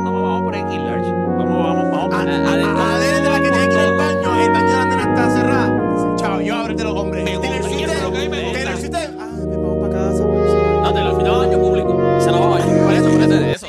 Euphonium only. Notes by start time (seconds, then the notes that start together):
Already playing: A#3
0.51 A#3
1.25 B3
1.63 C#4
2.00 C#4
3.50 A#3
4.25 A#3
5.02 B3
5.78 A#3
6.64 A#3
9.32 A#3
11.05 A#3
11.85 A#3
12.63 A#3
13.40 A#3